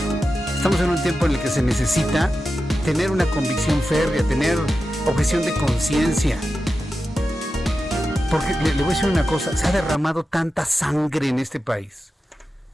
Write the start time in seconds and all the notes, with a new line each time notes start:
Already playing: G#1 C#3 G#3 C#4 D#4 F4 G#4 D#5 D#6
0.10 C#4, cross-stick, closed hi-hat
0.22 C#2 C#4 F5 F6, kick, closed hi-hat, ride
0.35 G#4, closed hi-hat
0.47 C#2 C#4, open hi-hat
0.60 C#4, closed hi-hat
0.72 F4, kick, snare, closed hi-hat, ride
0.85 C#2 C#4, closed hi-hat
0.97 C#4, open hi-hat
1.09 G#4, closed hi-hat
1.21 C#2 G#3 C#4 D#4 F4 G#4 D#5 D#6, kick, closed hi-hat, ride
1.34 A#4, snare, closed hi-hat
1.46 C#4, open hi-hat
1.59 C#2 C#4, kick, closed hi-hat
1.71 G#4 D#5 D#6, kick, snare, closed hi-hat, ride
1.84 C#4, closed hi-hat
1.96 G#1 G#3 C#4 D#4 F4 G#4, open hi-hat
2.09 G#4, cross-stick, closed hi-hat
2.21 C#2 C#4, kick, closed hi-hat, ride
2.33 C#4, closed hi-hat
2.45 C#2 F4, open hi-hat
2.58 cross-stick, closed hi-hat
2.70 G#3 C#4 D#4 F4 G#4, kick, snare, closed hi-hat, ride
2.83 G#1, closed hi-hat
2.95 cross-stick, open hi-hat
3.08 closed hi-hat
3.20 G#1 G#3 A#3 D#4 G#4 A#4 D#5 D#6, kick, closed hi-hat, ride
3.33 D#4, closed hi-hat
3.45 D#4, open hi-hat
3.57 G#1 A#4, closed hi-hat
3.69 D#4 C5 C6, kick, snare, closed hi-hat, ride
3.82 D#4, closed hi-hat
3.94 D#1 G#3 A#3 D#4 G#4 A#4, open hi-hat
4.07 D#4, cross-stick, closed hi-hat
4.19 G#1 D#4 A#4 A#5, kick, closed hi-hat, ride
4.32 G#4, closed hi-hat
4.44 G#1 D#4 G#4 G#5, open hi-hat
4.57 D#4, closed hi-hat
4.68 G4 A#4 A#5, kick, snare, closed hi-hat, ride
4.81 G#1 D#4, closed hi-hat
4.93 D#4, open hi-hat
5.06 A#4, closed hi-hat
5.18 G#1 G#3 A#3 D#4 G#4 A#4 D#5 D#6, kick, closed hi-hat, ride
5.31 C5, snare, closed hi-hat
5.43 D#4, open hi-hat
5.56 G#1 D#4, closed hi-hat
5.68 A#4, kick, snare, closed hi-hat, ride
5.80 D#4, closed hi-hat
5.93 D#1 G#3 A#3 D#4 G#4 A#4, open hi-hat
6.05 G4, cross-stick, closed hi-hat
6.17 G#1 D#4, kick, closed hi-hat, ride
6.30 D#4, closed hi-hat
6.42 G#1 G#4, open hi-hat
6.55 cross-stick, closed hi-hat
6.67 kick, snare, closed hi-hat, ride
6.80 G#1, closed hi-hat
6.92 cross-stick, open hi-hat
7.04 closed hi-hat
7.17 D#1 D#3 G3 A#3 D#4 F4 G4 A#4 C#5 C#6, kick, closed hi-hat, ride
7.29 D#4, closed hi-hat
7.41 D#4, open hi-hat
7.54 D#1 A#4, closed hi-hat
7.66 D#4 D#5 D#6, kick, snare, closed hi-hat, ride
7.79 D#4, closed hi-hat
7.91 A#1 G3 A#3 D#4 F4 G4 F5 F6, open hi-hat
8.04 D#4, cross-stick, closed hi-hat
8.16 D#1 D#4 G5 G6, kick, closed hi-hat, ride
8.28 G4, closed hi-hat
8.40 D#1 D#4, open hi-hat
8.53 D#4, closed hi-hat
8.65 G4, kick, snare, closed hi-hat, ride
8.78 D#1 D#4, closed hi-hat
8.90 D#4, open hi-hat
9.03 A#4, closed hi-hat
9.15 D#1 G3 A#3 D#4 F4 G4, kick, closed hi-hat, ride
9.27 C5, snare, closed hi-hat
9.40 D#4, open hi-hat
9.52 D#1 D#4, kick, closed hi-hat
9.64 C#5, kick, snare, closed hi-hat, ride
9.77 D#4, closed hi-hat
9.89 A#1 G3 A#3 D#4 F4 G4, open hi-hat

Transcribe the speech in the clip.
Estamos en un tiempo en el que se necesita tener una convicción férrea, tener objeción de conciencia. Porque le, voy a decir una cosa, se ha derramado tanta sangre en este país